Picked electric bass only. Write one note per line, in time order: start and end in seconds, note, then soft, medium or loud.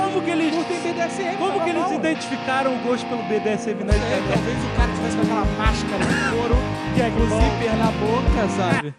3.92 4.10 G#1 loud
4.25 4.59 C2 loud
4.57 4.76 G#1 medium
4.79 5.07 F2 medium
5.10 5.39 G#2 medium
5.44 5.54 G#1 loud
5.66 5.85 D#2 medium
5.98 6.27 D#2 medium
6.31 6.41 G#1 medium
6.53 6.72 G#1 medium
6.87 7.15 C2 loud
7.19 7.41 G#1 loud
7.41 7.60 A#1 loud
7.72 8.05 D2 loud
8.05 8.25 A#1 medium
8.27 8.56 G2 medium
8.60 8.79 A#2 medium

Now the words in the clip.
Como que eles- curtem BDSM? Como tá que eles identificaram o gosto pelo BDSM Não na Skynet? talvez o cara tivesse com aquela máscara de couro, com ball. zíper na boca, sabe?